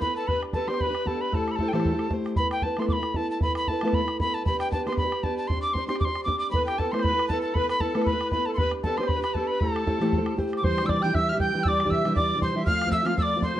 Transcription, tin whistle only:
0.01 B5
0.16 A5
0.28 B5
0.54 A5
0.68 C6
0.81 B5
1.07 A5
1.21 B5
1.34 A5
1.51 B5
1.56 A5
1.68 G5
1.73 A5
2.37 B5
2.52 G5
2.63 A5
2.79 C6
2.89 B5 D6
3.16 A5
3.31 A5
3.42 B5
3.57 B5
3.68 A5
3.94 B5
4.21 B5
4.34 A5
4.46 B5
4.60 G5
4.72 A5
4.87 C6
4.97 B5
5.23 A5
5.38 A5
5.48 C6
5.62 D6
5.73 C6
5.88 C6
6.00 D6
6.05 C6
6.24 D6
6.39 D6
6.51 B5
6.66 G5
6.78 A5
6.92 C6
7.02 B5
7.28 A5
7.42 A5
7.54 B5
7.69 B5
7.81 A5
8.06 B5
8.32 B5
8.46 A5
8.54 B5 C6
8.83 A5
8.97 C6
9.08 B5
9.23 B5
9.34 A5
9.47 B5
9.60 A5
10.57 D6
10.64 C6
10.86 D6 E6
11.02 G6
11.15 E6
11.29 F6
11.40 G6
11.63 E6
11.68 D6
11.90 E6
12.16 D6
12.42 C6
12.66 F6
12.92 E6
13.06 F6
13.18 E6
13.23 D6
13.43 C6

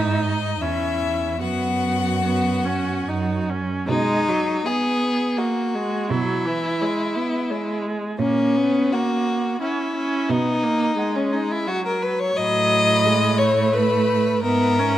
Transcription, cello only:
Already playing: G#2
0.61 E2
1.40 F#2
3.08 F#2
3.89 B2
6.10 B2
8.19 A#2
10.29 B2
12.36 A2
14.44 G#2

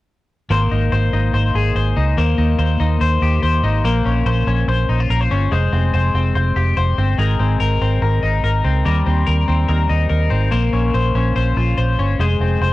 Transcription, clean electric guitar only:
0.51 A#3 C5
0.71 D#4
0.92 C5
1.13 D#4
1.34 C5
1.55 G#4
1.76 C5
1.97 D#4
2.18 A#3 C5
2.38 D#4
2.59 C5
2.80 D#4
3.01 C5
3.22 G4
3.43 C5
3.64 D#4
3.85 A#3 C5
4.05 C#4
4.26 C5
4.47 C#4
4.68 C5
4.89 D#4
5.00 F4
5.10 A#4
5.21 C5
5.31 C#4
5.52 G#3 C5
5.72 C4
5.94 C5
6.15 C4
6.35 C5
6.56 G4
6.77 C5
6.98 C4
7.19 G#3 A#4
7.40 C4
7.60 A#4
7.82 C4
8.02 A#4
8.23 D#4
8.44 A#4
8.64 C4
8.85 G3 A#4
9.06 C4
9.27 A#4
9.48 C4
9.69 A#4
9.90 D#4
10.10 A#4
10.30 C4
10.51 A#3 C5
10.73 C#4
10.94 C5
11.15 C#4
11.36 C5
11.57 F4
11.78 C5
11.99 C#4
12.20 G#3 C5
12.41 C4
12.62 C5

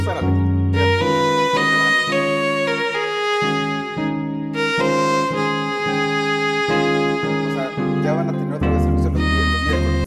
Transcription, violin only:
Already playing: A#4
0.74 A#4
1.00 B4
1.56 D#5
2.12 C#5
2.67 A#4
2.94 G#4
4.54 A#4
4.80 C5
5.37 G#4
9.18 D#5
9.72 C5

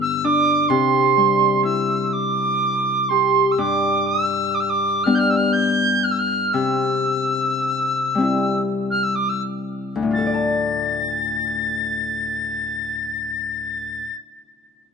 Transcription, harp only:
Already playing: G2 D3 B3
0.24 D4
0.70 C3
1.17 G3
1.63 E4
3.10 G4
3.58 G2
5.06 G3 B3 D4
6.54 C3
8.15 G3 C4
8.20 E4
9.95 D2
10.02 A2
10.11 F4
10.18 A4
10.26 D5
10.34 A5

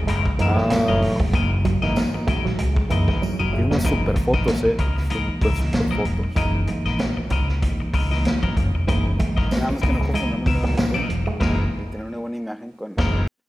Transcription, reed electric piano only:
0.39 E3 G#3 A#3 D#4
0.88 E3 G#3 A#3 D#4
1.82 E3 G#3 A#3 D#4
2.13 E3 G#3 A#3 D#4
2.28 F#4
2.45 A#3 D#4
2.59 G#4
2.90 E3 G#3 A#3 D#4 A#4
3.08 B4
3.22 G#3 E4 C#5
3.39 A#3 F#4
3.53 G#4 E5
3.70 C#4 A#4
3.84 E3 G#3 A#3 D#4
4.16 E3 G#3 A#3 D#4
5.10 E3 G#3 A#3 D#4
5.59 E3 G#3 A#3 D#4
6.36 E3 G#3 A#3 D#4
6.67 E3 G#3 A#3 D#4
7.62 E3 G#3 A#3 D#4
8.11 E3 G#3 A#3 D#4
8.88 E3 G#3 A#3 D#4
9.19 E3 G#3 A#3 D#4
10.14 E3 G#3 A#3 D#4
10.63 E3 G#3 A#3 D#4
11.40 E3 G#3 A#3 D#4
12.97 E3 G#3 A#3 D#4

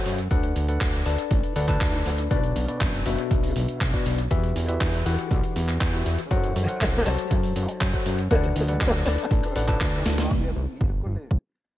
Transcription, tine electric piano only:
Already playing: F#3 F#4 A4 C5 F#5
0.31 D4 A4 B4 D5 F#5
0.68 D4 A4 B4 D5 F#5
1.06 D4 A4 B4 D5 A5
1.56 D4 A4 B4 D5 F#5
1.68 D4 A4 B4 D5 A5
2.31 B2 D4 F#4 B4 D5
2.68 B2 D4 F#4 B4 D5
3.06 B2 D4 F#4 B4 E5
3.93 B2 D4 F#4 B4 D5
4.31 E3 F#4 G4 B4 E5
4.68 E3 F#4 G4 B4 E5
5.06 E3 F#4 G4 B4 F#5
5.93 E3 F#4 G4 B4 E5
6.31 F#3 F#4 A4 C5 F#5
6.68 F#3 F#4 A4 C5 F#5
7.06 F#3 F#4 A4 C5 A5
7.93 F#3 F#4 A4 C5 F#5
8.31 D4 A4 B4 D5 F#5
8.68 D4 A4 B4 D5 F#5
9.06 D4 A4 B4 D5 A5
9.56 D4 A4 B4 D5 F#5
9.68 D4 A4 B4 D5 A5

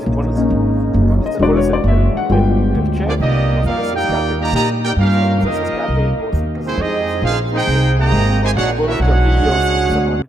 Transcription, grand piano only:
0.36 A#3 C#4 D#4
1.26 D#5
1.40 G#3 D4 F#4 D5
1.57 C#5
1.73 D5
1.88 E5
2.17 F#5
2.30 G#3 B3 F4 G5

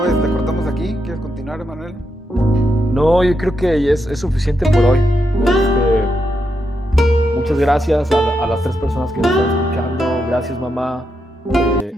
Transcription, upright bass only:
0.08 A1
1.99 muted upright bass stroke
2.36 G#1
3.88 A#1
4.27 F#1
4.65 G1
6.92 D2
8.45 F2
8.83 D2
9.19 E2
11.50 A1

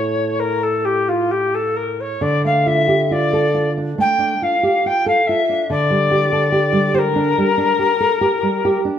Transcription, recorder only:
Already playing: C#5
0.40 A#4
0.63 A4
0.85 G4
1.09 F4
1.31 G4
1.55 A4
1.77 A#4
2.00 C#5
2.22 D5
2.46 F5
2.67 E5
3.12 D5
4.01 G5
4.43 F5
4.87 G5
5.08 F5
5.27 E5
5.71 D5
6.95 A#4 C5

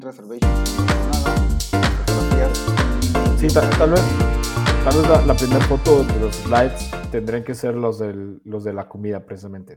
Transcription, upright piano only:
0.42 G3 D4 F4 G4 A#4 F5
0.89 G3 D4 F4 G4 A#4 D5
1.26 G3 D4 F4 G4 A#4 F5
1.73 G3 D4 F4 G4 A#4 F5
2.08 A3 D4 F4 A4 C5 F5
2.31 A3 D4 F4 A4 C5 F5
2.78 A3 D4 F4 A4 C5 D5
3.15 A3 D4 F4 A4 C5 F5
3.62 A3 D4 F4 A4 C5 F5
3.97 A#2 D4 F4 A4 A#4 F5
4.20 A#2 D4 F4 A4 A#4 F5
4.67 A#2 D4 F4 A4 A#4 D5
5.04 A#2 D4 F4 A4 A#4 F5
5.51 A#2 D4 F4 A4 A#4 F5
5.86 D4 F4 A4 A#4 F5
6.09 F3 D#4 F4 A4 C5 F5
6.56 F3 D#4 F4 A4 C5 D#5
6.93 F3 D#4 F4 A4 C5 F5
7.27 F3 D#4 F4 A4 C5 A5
7.64 F3 D#4 F4 A4 C5 A5
7.75 F3 D#4 F4 A4 C5 G5

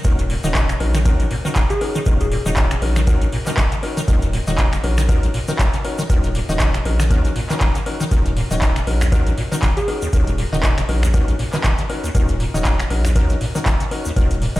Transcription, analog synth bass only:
0.05 D#1
0.44 D#1
0.80 A#1
1.20 A#1
1.56 D#1
2.06 D#1
2.46 D#1
2.82 A#1
3.21 A#1
3.58 D#1
4.08 D#1
4.47 D#1
4.84 A#1
5.23 A#1
5.59 D#1
6.10 D#1
6.49 D#1
6.85 A#1
7.25 A#1
7.61 D#1
8.11 D#1
8.51 D#1
8.87 A#1
9.26 A#1
9.63 D#1
10.13 D#1
10.53 D#1
10.89 A#1
11.28 A#1
11.64 D#1
12.15 D#1
12.54 D#1
12.90 A#1
13.30 A#1
13.66 D#1
14.16 D#1
14.56 D#1

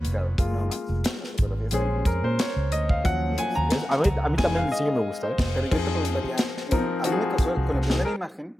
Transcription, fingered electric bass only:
0.05 F1
0.38 F#1
0.89 F1
1.39 G#1
1.72 A#1
2.06 F2
2.23 A#2
2.56 C#2
2.72 D2
3.05 D#2
3.57 D#2
4.05 C#2
4.39 F1
5.38 F1
5.72 F2
6.24 muted fingered electric bass stroke
7.38 muted fingered electric bass stroke
7.57 C2
7.73 C2

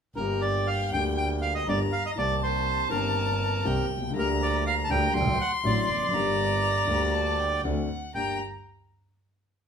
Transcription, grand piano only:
0.15 G1 G2 D3 G3 A#3
0.20 G4
0.92 D2 D3 G3 A#3
0.96 G4
1.67 G1 G2 D3 G3 A#3 G4
2.16 C2 C3 D#3 A#3 C4
2.20 G4
2.90 G1 G2 D#3 A#3 C4
2.94 G4
3.64 C2 C3 D#3 A#3 C4 G4
3.97 B1
4.02 C2
4.09 C#2
4.13 D2 D3 G3 A#3 G4
4.89 D2 D3 G3 A#3 G4
5.12 D2 D3 F#3 A3 F#4
5.63 A1 A2 D3 F#3 A3 F#4
5.94 E2
6.01 F2
6.07 F#2 D3
6.12 G1 G2 G3 A#3 G4
6.87 D2 D3 G3 A#3
6.91 G4
7.64 D2 D3 A3 C4 F#4
8.15 G2 A#3 D4 G4

